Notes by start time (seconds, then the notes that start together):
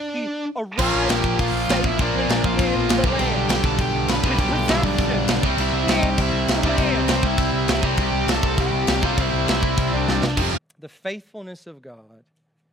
Already playing: D4 D5
0.79 A#1 A#2 F3 A#3 D4 F4 F5, kick, crash
0.94 A#1
1.09 A#1 G4 G5, snare, crash
1.24 A#1, kick
1.38 A#1 A#2 F3 A#3 D4 F4 F5, kick, crash
1.53 A#1
1.69 A#1, snare, crash
1.84 A#1 E4 E5, kick
1.99 A#1 A#2 F3 A#3 D4 D5, kick, crash
2.14 A#1
2.28 A#1 D4 D5, snare, crash
2.43 A#1 F4 F5, kick
2.58 A#1 A#2 F3 A#3 D4, kick, crash
2.75 A#1
2.89 A#1, snare, crash
3.04 B1 G2 B2 D3 G3 B3 D4, kick
3.19 B1 G4 G5, crash
3.35 B1
3.48 B1 G4 G5, snare, crash
3.64 B1 B2 G3 B3 D4 A4 A5, kick
3.78 B1 G4 G5, kick, crash
3.93 B1
4.08 B1 B4 B5, snare, crash
4.24 B1 G2 B2 D3 G3 B3 D4, kick
4.39 B1 G4 G5, kick, crash
4.53 B1
4.68 B1 E4 E5, snare, crash
4.83 B1 B2 G3 B3 D4 D5, kick
4.98 B1, kick, crash
5.13 B1
5.27 B1, snare, crash
5.42 C2 C3 G3 C4 E4, kick
5.57 C2 E4, crash
5.63 E5
5.72 C2
5.87 C2 G4, snare, crash
5.91 G5
6.03 C2 C3 G3 C4 E4, kick
6.18 C2 E4, kick, crash
6.22 E5
6.33 C2
6.47 C2, snare, crash
6.63 C2 C3 G3 C4 D4 E4, kick
6.68 D5
6.78 C2 C4, kick, crash
6.83 C5
6.93 C2
7.08 C2 C4, snare, crash
7.13 C5
7.22 C2 C3 G3 C4 E4, kick
7.27 E5
7.38 C2, kick, crash
7.53 C2
7.68 C2, snare, crash
7.82 C2 C3 G3 C4 E4, kick
7.97 C2 G4 G5, kick, crash
8.12 C2
8.27 C2 A4, snare, crash
8.33 A5
8.43 C2 C3 G3 C4 E4, kick
8.58 C2 G4 G5, kick, crash
8.72 C2
8.87 C2, snare, crash
9.02 C2 C3 G3 C4 E4 F4 F5, kick
9.18 C2 E4 E5, kick, crash
9.33 C2
9.48 C2, snare, crash
9.61 C2 C3 G3 C4 E4, kick
9.78 C2, kick, crash
9.93 C2 D4 D5
10.08 C2, snare
10.23 C2, snare
10.37 F1 F2 C3 F3 G3 A3 C4 F4, kick, crash
10.41 G4
10.52 F1 F2 C3 F3